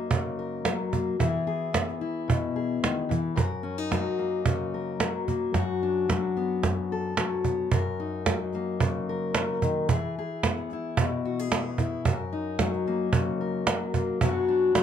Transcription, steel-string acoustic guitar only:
Already playing: F#2 F#3 A#3 D#4 A#4
0.11 C#3
0.39 A#4
0.65 F#3
0.93 A#3
1.19 E3 B3 E4 G#4
1.47 G#4
1.73 B3
2.01 E4
2.28 B2
2.56 G#4
2.83 D#3
3.09 E3
3.36 F#2 A#4
3.63 C#4
3.78 D#4
3.91 F#3
4.19 A#3
4.45 C#3
4.74 A#4
5.00 F#3
5.28 A#3
5.54 F#2 F#4
5.83 D4
6.09 F#3
6.37 B3
6.64 F#2
6.92 A4
7.18 F#3
7.45 B3
7.72 F#2 A#4
8.00 D#4
8.27 F#3
8.55 A#3
8.81 C#3
9.09 A#4
9.36 C#3
9.63 D#3
9.91 E3 G#4
10.19 G#4
10.45 B3
10.73 E4
10.99 B2
11.25 F#4
11.39 G#4
11.52 B3
11.80 E4
12.05 F#2 A#4
12.33 D#4
12.59 F#3
12.88 A#3
13.13 C#3
13.41 A#4
13.68 F#3
13.96 A#3
14.22 F#2 F#3 B3 D4 F#4
14.48 D4
14.75 F#3

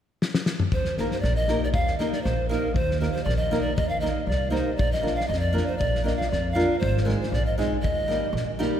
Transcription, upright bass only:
0.74 D#2
1.23 A#1
1.74 D#2
2.25 A#1
2.74 D#2
3.26 A#1
3.78 D#2
4.27 C2
4.79 A#1
5.29 F2
5.80 A#1
6.32 F2
6.82 G#1
7.32 A#1
7.83 D#2
8.33 A#1

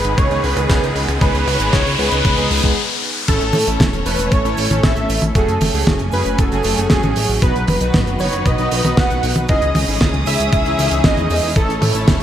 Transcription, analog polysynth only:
Already playing: G#3 B3 D#4 G#4
0.31 G#3 B3 D#4 G#4
0.70 G#3 B3 D#4 G#4
1.21 G#3 B3 D#4 G#4
1.60 G#3 B3 D#4 G#4
1.99 G#3 B3 D#4 G#4
2.38 G#3 B3 D#4 G#4
2.64 G#3 B3 D#4 G#4
3.28 A3 C#4 E4 A4
3.67 A3 C#4 E4 A4
4.06 A3 C#4 E4 A4
4.45 A3 C#4 E4 A4
4.71 A3 C#4 E4 A4
4.83 A3 C#4 E4 A4
5.35 A3 C#4 F#4 G#4
5.74 A3 C#4 F#4 G#4
6.13 A3 C#4 F#4 G#4
6.52 A3 C#4 F#4 G#4
6.77 A3 C#4 F#4 G#4
6.90 A3 C#4 F#4 G#4
7.42 B3 D#4 F#4 B4
7.81 B3 D#4 F#4 B4
8.20 B3 D#4 F#4 B4
8.59 B3 D#4 F#4 B4
8.84 B3 D#4 F#4 B4
8.97 B3 D#4 F#4 B4
9.49 C#4 D#4 E4 G#4
9.88 C#4 D#4 E4 G#4
10.27 C#4 D#4 E4 G#4
10.66 C#4 D#4 E4 G#4
10.91 C#4 D#4 E4 G#4
11.04 C#4 D#4 E4 G#4
11.56 A3 C#4 E4 A4
11.95 A3 C#4 E4 A4

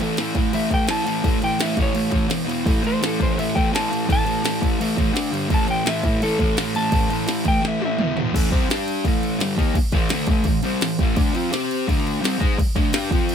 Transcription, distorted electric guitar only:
0.01 A2 E3 A3
0.19 A2 E3 A3
0.36 A2 E3 A3
0.53 A2 E3 A3
0.71 A2 E3 A3
0.88 A2 E3 A3
1.05 A2 E3 A3
1.23 A2 E3 A3
1.42 A2 E3 A3
1.60 A2 E3 A3
1.76 A2 E3 A3
1.94 A2 E3 A3
2.11 A2 E3 A3
2.27 E2 B2 E3
2.46 E2 B2 E3
2.65 A2 E3 A3
2.83 A2 E3 A3
3.01 A2 E3 A3
3.20 A2 E3 A3
3.37 A2 E3 A3
3.55 A2 E3 A3
3.72 A2 E3 A3
3.90 A2 E3 A3
4.06 A2 E3 A3
4.25 A2 E3 A3
4.43 A2 E3 A3
4.61 A2 E3 A3
4.79 A2 E3 A3
4.96 A2 E3 A3
5.13 D3 A3 D4
5.31 G2 D3 G3
5.49 A2 E3 A3
5.66 A2 E3 A3
5.84 A2 E3 A3
6.05 A2 E3 A3
6.22 A2 E3 A3
6.40 A2 E3 A3
6.57 A2 E3 A3
6.75 A2 E3 A3
6.91 A2 E3 A3
7.10 A2 E3 A3
7.27 A2 E3 A3
7.45 A2 E3 A3
7.61 A2 E3 A3
7.80 A2 E3 A3
7.99 E2 B2 E3
8.16 E2 B2 E3
8.32 A2 E3 A3
8.51 C3 G3 C4
8.69 G3 D4 G4
9.05 A2 E3 A3
9.39 G2 D3 G3
9.57 D#3 A#3 D#4
9.74 muted distorted electric guitar stroke
9.92 A2 E3 A3
10.11 D3 A3 D4
10.29 A2 E3 A3
10.47 A2 E3
10.64 C3 G3 C4
10.83 A2 E3
11.00 A2 E3 A3
11.15 D3 A3 D4
11.33 F3 C4 F4
11.51 C4 G4 C5
11.88 D3 A3 D4
12.20 C3 G3 C4
12.38 G#3 D#4 G#4
12.58 muted distorted electric guitar stroke
12.76 D3 A3 D4
12.94 G3 D4 G4
13.11 F3 C4 F4

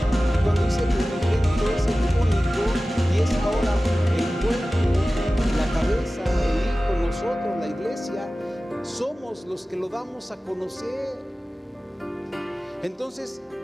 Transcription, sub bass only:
0.02 F1
0.12 A#1
0.34 F2
0.90 F1
1.22 F2
1.56 D#1
1.79 F1
1.87 A#1
2.09 F2
2.65 F1
2.97 F2
3.31 D#1
3.53 F1
3.63 A#1
3.85 F2
4.41 F1
4.72 F2
5.06 D#1
5.28 F1
5.38 F1
5.72 F1
5.82 F1
6.26 F1

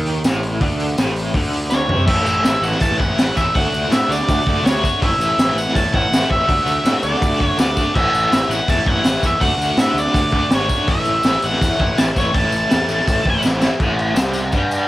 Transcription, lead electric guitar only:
1.70 C#5
2.07 E5
2.63 F#5
2.81 A5
2.98 F#5
3.36 E5
3.55 F#5
3.92 E5
4.11 D5
4.65 C#5
5.03 E5
5.58 F#5
5.75 A5
5.94 F#5
6.30 E5
7.03 D5
7.44 C#5
7.59 D5
7.94 E5
8.50 F#5
8.70 A5
8.88 F#5
9.26 E5
9.40 F#5
9.80 E5
9.99 D5
10.55 C#5
10.89 E5
11.45 F#5
11.98 A5
12.18 C#5
12.34 A5

